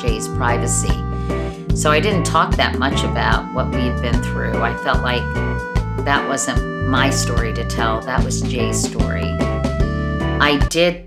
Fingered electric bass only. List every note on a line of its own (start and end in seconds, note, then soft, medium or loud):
0.34 0.48 G1 medium
0.50 0.86 A1 medium
0.90 1.47 B1 medium
1.71 2.07 A1 medium
2.12 2.33 A1 medium
2.52 2.88 E2 medium
2.93 3.29 C#2 medium
3.58 3.72 D2 medium
3.74 4.15 D2 medium
4.14 4.71 B1 loud
4.95 5.31 D2 medium
5.36 5.56 B1 loud
5.76 6.12 A1 medium
6.81 6.96 G1 medium
6.98 7.34 A1 medium
7.38 7.95 B1 loud
8.19 8.55 A1 loud
8.60 8.80 A1 medium
9.00 9.36 E2 medium
9.41 9.77 C#2 medium
9.81 10.17 D2 loud
10.22 10.42 D2 medium
10.62 10.69 B1 loud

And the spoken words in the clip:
Jay's privacy. So I didn't talk that much about what we'd been through. I felt like that wasn't my story to tell, that was Jay's story. I did,